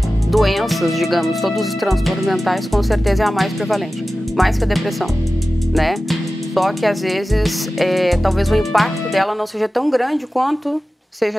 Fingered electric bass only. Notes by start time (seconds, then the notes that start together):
0.03 A1
1.91 G1
2.73 A1
4.27 muted fingered electric bass stroke
4.41 G1
5.09 E1
7.30 G#1
8.12 E1